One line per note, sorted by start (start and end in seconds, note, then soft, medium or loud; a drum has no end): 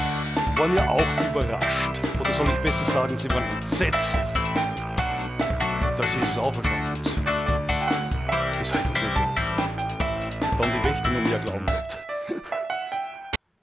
0.00 0.41 D2 medium
0.00 0.21 D3 medium
0.00 0.21 A3 medium
0.00 0.22 D4 medium
0.00 0.22 F#4 medium
0.00 0.37 F#5 medium
0.15 closed hi-hat soft
0.26 closed hi-hat medium
0.36 0.80 A5 medium
0.36 snare medium
0.36 closed hi-hat medium
0.47 0.75 D2 medium
0.47 kick medium
0.57 0.85 D3 medium
0.57 0.85 A3 medium
0.57 0.85 D4 medium
0.57 0.84 F#4 medium
0.57 closed hi-hat medium
0.77 0.97 D2 medium
0.77 1.21 F#5 medium
0.77 kick medium
0.77 closed hi-hat medium
0.99 1.37 D2 medium
0.99 1.27 D3 medium
0.99 1.27 A3 medium
0.99 1.27 D4 medium
0.99 1.26 F#4 medium
0.99 kick medium
0.99 closed hi-hat medium
1.10 closed hi-hat medium
1.18 1.58 E5 medium
1.18 snare loud
1.18 closed hi-hat medium
1.41 2.06 C2 medium
1.41 kick medium
1.41 closed hi-hat medium
1.62 1.89 E3 medium
1.62 1.90 G3 medium
1.62 1.90 C4 medium
1.62 1.90 E4 medium
1.62 2.27 E5 medium
1.62 closed hi-hat medium
1.83 closed hi-hat medium
2.04 snare medium
2.04 closed hi-hat medium
2.15 2.42 C2 medium
2.15 kick medium
2.25 2.53 E3 medium
2.25 2.53 G3 medium
2.25 2.53 C4 medium
2.25 2.52 E4 medium
2.25 2.47 D5 medium
2.25 closed hi-hat medium
2.46 2.65 C2 medium
2.46 2.88 C5 medium
2.46 kick loud
2.46 closed hi-hat medium
2.67 3.23 A1 medium
2.67 2.95 E3 medium
2.67 2.95 G3 medium
2.67 2.95 C4 medium
2.67 2.94 E4 medium
2.67 kick medium
2.67 closed hi-hat soft
2.88 3.18 C5 medium
2.88 snare medium
2.88 closed hi-hat soft
3.09 closed hi-hat soft
3.20 closed hi-hat medium
3.30 3.76 A1 medium
3.30 3.57 E3 medium
3.30 3.58 A3 medium
3.30 3.58 C4 medium
3.30 3.58 E4 medium
3.30 kick loud
3.30 closed hi-hat medium
3.51 closed hi-hat soft
3.61 closed hi-hat medium
3.72 snare medium
3.72 closed hi-hat medium
3.83 4.10 A1 medium
3.83 kick medium
3.93 4.21 E3 medium
3.93 4.21 A3 medium
3.93 4.21 C4 medium
3.93 4.20 E4 medium
3.93 4.12 E5 medium
3.93 closed hi-hat medium
4.14 4.33 A1 medium
4.14 4.57 E5 medium
4.14 kick loud
4.14 closed hi-hat medium
4.35 4.72 A1 medium
4.35 4.63 E3 medium
4.35 4.63 A3 medium
4.35 4.63 C4 medium
4.35 4.63 E4 medium
4.35 kick medium
4.35 closed hi-hat medium
4.45 closed hi-hat medium
4.56 4.95 G5 loud
4.56 snare medium
4.56 closed hi-hat medium
4.77 4.95 A1 medium
4.77 closed hi-hat medium
4.98 5.44 B1 medium
4.98 5.25 F#3 medium
4.98 5.26 A3 medium
4.98 5.25 D4 medium
4.98 5.26 F#4 medium
4.98 5.42 F#5 loud
4.98 kick medium
4.98 closed hi-hat medium
5.19 closed hi-hat medium
5.39 5.84 E5 medium
5.39 snare medium
5.39 closed hi-hat medium
5.50 5.78 B1 medium
5.50 kick medium
5.60 5.88 F#3 medium
5.60 5.88 A3 medium
5.60 5.88 D4 medium
5.60 5.88 F#4 medium
5.60 closed hi-hat medium
5.81 6.00 B1 medium
5.81 6.25 D5 medium
5.81 kick medium
5.81 closed hi-hat medium
6.02 6.58 A1 medium
6.02 6.30 F#3 medium
6.02 6.30 A3 medium
6.02 6.30 D4 medium
6.02 6.30 F#4 medium
6.02 closed hi-hat medium
6.22 6.52 F#5 medium
6.22 snare loud
6.22 closed hi-hat medium
6.44 closed hi-hat medium
6.54 closed hi-hat medium
6.64 7.11 D2 medium
6.64 6.92 D3 medium
6.64 6.93 A3 medium
6.64 6.93 D4 medium
6.64 6.93 F#4 medium
6.64 kick medium
6.64 closed hi-hat medium
6.85 closed hi-hat soft
6.95 closed hi-hat medium
7.06 snare loud
7.06 closed hi-hat medium
7.17 7.45 D2 medium
7.17 kick medium
7.26 7.56 D3 medium
7.26 7.56 A3 medium
7.26 7.55 D4 medium
7.26 7.55 F#4 medium
7.26 7.45 D5 medium
7.26 closed hi-hat soft
7.46 7.67 D2 medium
7.46 7.80 D5 medium
7.46 kick loud
7.46 closed hi-hat medium
7.69 8.07 D2 medium
7.69 7.97 D3 medium
7.69 7.97 A3 medium
7.69 7.97 D4 medium
7.69 7.97 F#4 medium
7.69 kick medium
7.69 closed hi-hat medium
7.80 7.90 G5 medium
7.80 closed hi-hat medium
7.88 8.33 F#5 medium
7.88 snare loud
7.88 closed hi-hat medium
8.12 8.76 C2 medium
8.12 kick medium
8.12 closed hi-hat medium
8.29 8.60 E3 medium
8.29 8.60 G3 medium
8.29 8.60 C4 medium
8.29 8.74 E5 medium
8.29 closed hi-hat medium
8.33 8.60 E4 medium
8.53 closed hi-hat medium
8.73 9.13 G5 medium
8.73 snare medium
8.73 closed hi-hat medium
8.85 9.13 C2 medium
8.85 kick medium
8.95 9.23 E3 medium
8.95 9.23 G3 medium
8.95 9.23 C4 medium
8.95 9.23 E4 medium
8.95 closed hi-hat medium
9.16 9.35 C2 medium
9.16 9.55 A5 loud
9.16 kick medium
9.16 closed hi-hat medium
9.37 9.93 A1 medium
9.37 9.65 E3 medium
9.37 9.65 G3 medium
9.37 9.65 C4 medium
9.37 9.64 E4 medium
9.37 kick medium
9.37 closed hi-hat medium
9.58 9.63 G5 medium
9.58 snare loud
9.58 closed hi-hat medium
9.78 10.00 G5 medium
9.78 closed hi-hat medium
9.89 closed hi-hat medium
10.00 10.46 A1 medium
10.00 10.27 E3 medium
10.00 10.28 A3 medium
10.00 10.28 C4 medium
10.00 10.28 E4 medium
10.00 10.44 E5 medium
10.00 kick loud
10.00 closed hi-hat medium
10.21 closed hi-hat soft
10.31 closed hi-hat medium
10.41 10.86 A5 medium
10.41 snare medium
10.41 closed hi-hat medium
10.52 10.80 A1 medium
10.52 kick medium
10.63 10.91 E3 medium
10.63 10.91 A3 medium
10.63 10.90 C4 medium
10.63 10.90 E4 medium
10.63 closed hi-hat medium
10.83 11.02 A1 medium
10.83 11.43 F#5 medium
10.83 kick loud
10.83 closed hi-hat medium
11.04 11.42 A1 medium
11.04 11.33 E3 medium
11.04 11.33 A3 medium
11.04 11.32 C4 medium
11.04 11.32 E4 medium
11.04 kick medium
11.04 closed hi-hat soft
11.15 closed hi-hat medium
11.25 snare medium
11.25 closed hi-hat medium
11.47 11.66 F#2 medium
11.47 closed hi-hat medium
11.68 12.11 E5 medium
11.68 kick medium
11.68 crash medium
12.09 12.52 D5 medium
12.52 13.10 E5 medium
12.70 12.92 F#5 medium
12.92 13.35 G5 medium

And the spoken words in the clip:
waren ja auch überrascht, oder soll ich besser sagen, sie waren entsetzt, dass Jesus auferstanden ist. Das hätten sie nicht geglaubt. Da haben die Wächter noch mehr Glauben gehabt.